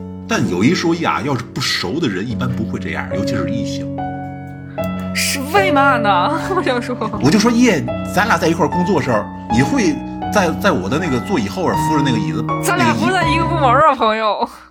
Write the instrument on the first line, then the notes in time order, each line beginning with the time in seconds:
grand piano
Already playing: F#2 A4
0.36 F#3 A3 E4 F#4
2.30 F#2
3.11 C#3 C#5
3.98 F#5
4.78 F#2 E5
5.56 C#3 D5
6.36 F#5 A5
6.42 C#6 G#6
7.13 B1
7.88 F#2 E5
8.72 A5
9.50 B1 G#5
10.22 F#2 F#5
10.98 F#5 G#5
11.05 E6 B6
11.73 D#2 A#5
12.49 F4 C#5 C#6
13.21 C#2 D#4 C#5 B5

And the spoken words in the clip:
但有一说一啊，要是不熟的人，一般不会这样，尤其是异性。是为嘛呢？我想说，我就说叶，咱俩在一块工作时候，你会在在我的那个座椅后边扶着那个椅子。咱俩不在一个部门啊，朋友。